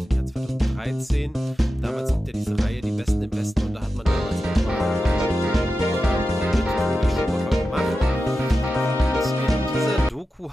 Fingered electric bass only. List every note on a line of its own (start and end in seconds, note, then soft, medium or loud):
0.11 0.27 C2 loud
0.35 0.44 C3 medium
0.49 0.56 C3 medium
0.61 0.77 C2 medium
0.86 1.01 C3 loud
1.10 1.26 C2 medium
1.35 1.51 C3 loud
1.59 1.85 C2 medium
1.84 2.10 C3 loud
2.09 2.25 G#1 loud
2.34 2.42 G#2 medium
2.47 2.54 G#2 loud
2.59 2.75 G#1 medium
2.83 2.99 G#2 loud
3.08 3.24 G#2 medium
3.32 3.48 G#2 loud
3.57 3.73 G#2 medium
3.81 3.98 G1 loud
4.07 4.23 F1 loud
4.31 4.39 F2 loud
4.44 4.52 F2 loud
4.56 4.72 F1 loud
4.80 4.96 F2 loud
5.05 5.21 F1 loud
5.30 5.46 F2 loud
5.54 5.70 F1 loud
5.79 5.95 F2 loud
6.04 6.20 F1 loud
6.29 6.37 F2 loud
6.42 6.49 F2 loud
6.54 6.69 F1 loud
6.78 6.94 F2 loud
7.03 7.19 F1 loud
7.28 7.44 F2 loud
7.52 7.68 F1 loud
7.77 7.93 F2 loud
8.02 8.17 C2 loud
8.26 8.34 C3 loud
8.39 8.46 C3 loud
8.51 8.66 C2 loud
8.76 8.91 C3 loud
9.00 9.16 C2 medium
9.25 9.50 C3 loud
9.48 9.64 C2 loud
9.74 9.90 C3 loud
9.98 10.09 C2 loud